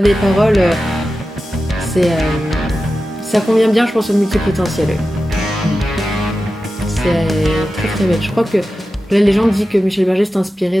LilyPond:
<<
  \new Staff \with { instrumentName = "Analog synth pad" } { \time 4/4 \key ees \mixolydian \tempo 4 = 91 << { <bes g'>1~ | <bes g'>1 | <aes bes'>1~ | <aes bes'>1 | } \\ { ees'1~ | ees'1~ | ees'1~ | ees'1 | } >> }
  \new Staff \with { instrumentName = "Distorted electric guitar" } { \clef bass \time 4/4 \key ees \mixolydian ees,8 ees,16 aes,16 ees,8 ees,16 r8 ees,16 ges,16 ees,16 ees,16 des16 r16 ees,16 | ees,16 ees,16 r2 ees,16 ees,16 ees,16 ees,16 ees,16 ees,16 | aes,8 aes,16 des16 aes,8 aes,16 r8 aes,16 ces16 aes,16 aes,16 ges16 r16 aes,16 | aes,16 aes,16 r4. des16 ees16 aes,16 des8. aes,8 | }
  \new Staff \with { instrumentName = "Overdriven electric guitar" } { \clef bass \time 4/4 \key ees \mixolydian ees,8 ees,16 aes,16 ees,8 ees,16 r8 ees,16 ges,16 ees,16 ees,16 des16 r16 ees,16 | ees,16 ees,16 r2 ees,16 ees,16 ees,16 ees,16 ees,16 ees,16 | aes,8 aes,16 des16 aes,8 aes,16 r8 aes,16 ces16 aes,16 aes,16 ges16 r16 aes,16 | aes,16 aes,16 r4. des16 ees16 aes,16 des8. aes,8 | }
  \new Staff \with { instrumentName = "Picked electric bass" } { \clef bass \time 4/4 \key ees \mixolydian ees,,8 ees,,16 aes,,16 ees,,8 ees,,16 r8 ees,,16 ges,,16 ees,,16 ees,,16 des,16 r16 ees,,16 | ees,,16 ees,,16 r2 ees,,16 ees,,16 ees,,16 ees,,16 ees,,16 ees,,16 | aes,,8 aes,,16 des,16 aes,,8 aes,,16 r8 aes,,16 ces,16 aes,,16 aes,,16 ges,16 r16 aes,,16 | aes,,16 aes,,16 r4. des,16 ees,16 aes,,16 des,8. aes,,8 | }
  \new DrumStaff \with { instrumentName = "Drums" } \drummode { \time 4/4 <hho bd>8. bd16 <hho sn>4 hho8 bd8 <hho sn>16 bd8 bd16 | <hho bd>4 <hho sn>4 hho8 bd8 <hho sn>4 | <cymc bd>8. bd16 <hho sn>4 hho8 bd8 <hho sn>16 bd8. | sn16 sn16 tommh16 sn16 sn16 sn16 bd16 sn16 bd16 toml16 sn16 sn16 bd16 tomfh16 sn16 bd16 | }
>>